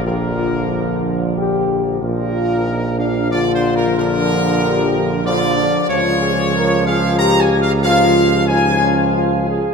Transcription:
X:1
M:3/4
L:1/8
Q:1/4=93
K:Bb
V:1 name="Trumpet section"
B4- B z | B3 f (3d c B | B4 d2 | _d3 f (3b _a f |
f2 _a2 z2 |]
V:2 name="French horn section"
G F D2 G2 | F2 E D F2- | F2 G2 F D | F _A B A G2 |
F2 E _D F _A |]
V:3 name="Trombone section" clef=bass
[D,F,]6 | [B,,F,]4 [D,F,]2 | [D,F,]4 [D,F,]2 | F,6 |
F,2 F,4 |]
V:4 name="Tuba" clef=bass
B,,,6 | B,,,6- | B,,,6 | _D,,6- |
_D,,6 |]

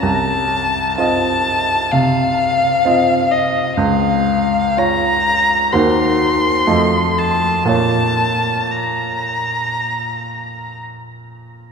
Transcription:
X:1
M:4/4
L:1/8
Q:1/4=61
K:Bbm
V:1 name="Violin"
=a2 a2 f3 e | f2 b2 c'3 =a | =a2 b4 z2 |]
V:2 name="Grand piano"
C,,2 [CFe]2 C,2 [CFe]2 | D,,2 [Fd]2 [E,,B,Gc]2 [F,,=A,Fe]2 | [B,,B,Fd]8 |]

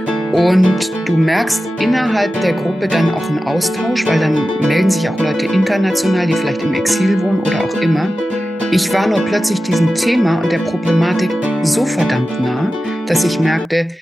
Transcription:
X:1
M:4/4
L:1/16
Q:"Swing 16ths" 1/4=106
K:Dlyd
V:1 name="Nylon-string guitar"
[D,E,A,EA]2 [E,A,EA]2 [D,E,A,EA] [A,EA] [E,A,EA] [A,EA]2 [A,EA] [E,A,EA] [A,EA] [D,E,A,EA]2 [E,A,EA] [A,EA] | [D,F,A,FA]4 [D,F,A,FA] [A,FA] [F,A,FA]3 [A,FA] [F,A,FA]2 [D,F,A,FA]2 [F,A,FA] [A,FA] | [A,CEB]4 [A,CEB] [CEB] [A,CEB] [CEB]2 [CEB] [A,CEB]2 [A,CEB] [CEB] [A,CEB] [CEB] | [G,B,EB]4 [G,B,EB] [B,EB] [G,B,EB]3 [B,EB] [G,B,EB]2 [G,B,EB]2 [G,B,EB] [B,EB] |
[A,CEB]4 [A,CEB] [CEB] [A,CEB] [CEB]2 [CEB] [A,CEB]2 [A,CEB] [CEB] [A,CEB] [CEB] | [D,A,DFA]4 [D,A,DFA] [DFA] [A,DFA] [DFA]2 [DFA] [A,DFA]2 [D,A,DFA]2 [A,DFA] [DFA] |]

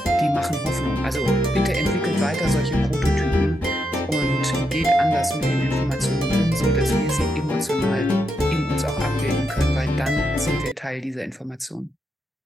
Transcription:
X:1
M:4/4
L:1/8
Q:"Swing" 1/4=202
K:Cmix
V:1 name="Steel-string acoustic guitar"
f3 d c3 c | B d2 c B G B c | B2 z A G3 z | c2 d c3 d c |
f3 d c3 c | B d d c B G B c | B2 z A G2 A B | A3 d c d d e |
d3 e2 d c =B |]
V:2 name="Steel-string acoustic guitar"
[F,C_EA] z [F,CEA] z [F,CEA] [CEA] [F,CEA] z | [C,G,B,EG] z [C,G,B,EG] z [C,G,B,EG] [B,EG] [C,G,B,EG] z | [C,G,B,EG] z [C,G,B,EG] z [C,G,B,EG] [B,EG] [C,G,B,EG] z | [F,C_EA] z [F,CEA] z [F,CEA] [CEA] [F,CEA] z |
[F,C_EA] z [F,CEA] z [F,CEA] [CEA] [F,CEA] z | [C,G,B,EG] z [C,G,B,EG] z [C,G,B,EG] [B,EG] [C,G,B,EG] z | [E,B,DG] z [E,B,DG] z [^E,G,^C^EA] [CEA] [E,G,CEA] z | [D,F,CDA] z [D,F,CDA] z [D,F,CDA] [CDA] [D,F,CDA] z |
[D,F,CDA] z [D,F,CDA] z [D,F,CDA] [CDA] [D,F,CDA] z |]
V:3 name="Upright bass" clef=bass
F,,4 C,,4 | C,,4 G,,4 | C,,2 C,,2 D,,2 E,,2 | F,,4 C,,4 |
F,,4 C,,4 | C,,2 B,,,2 C,,2 D,,2 | E,,4 A,,,4 | D,,4 A,,,4 |
D,,4 A,,,4 |]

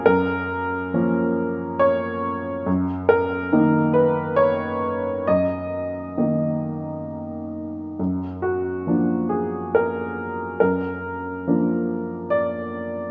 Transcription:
X:1
M:3/4
L:1/8
Q:1/4=69
K:F#
V:1 name="Upright piano"
A4 c2 | z A2 B c2 | d4 z2 | z F2 G A2 |
A4 =d2 |]
V:2 name="Upright piano" clef=bass
F,,2 [E,A,C]4 | F,,2 [D,A,D]4 | F,,2 [D,A,D]4 | F,,2 [E,A,=D]4 |
F,,2 [E,A,=D]4 |]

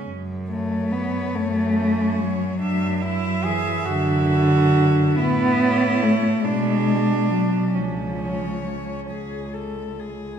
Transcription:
X:1
M:6/8
L:1/16
Q:3/8=46
K:F#m
V:1 name="Cello"
z2 c6 c4 | e2 e6 e4 | z2 c4 d2 d4 | z2 c4 G2 A2 G2 |]
V:2 name="Cello"
z6 C6 | D2 E2 G2 F6 | E6 D6 | C8- C z3 |]
V:3 name="Cello" clef=bass
z2 A,2 B,2 A,4 F,2- | F,4 E,2 D,6 | B,4 A,2 G,4 F,2 | ^E,6 z6 |]
V:4 name="Cello" clef=bass
F,,6 F,,6 | F,,6 F,,6 | A,,6 B,,6 | C,,6 C,,6 |]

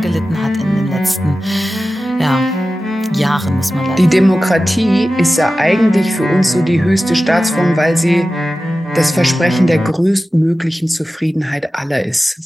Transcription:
X:1
M:3/4
L:1/16
Q:1/4=54
K:G
V:1 name="Cello" clef=bass
F,, A, G, F, F,, G, A, B, C F, A, G, | F,, C B, F, F,, B, C D A, F, D, B,, | G,, B, A, D, E, F, D, E, D, C, B,, A,, |]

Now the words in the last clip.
gelitten hat in den letzten, ja, Jahren, muss man leider Die Demokratie ist ja eigentlich für uns so die höchste Staatsform, weil sie das Versprechen der größtmöglichen Zufriedenheit aller ist.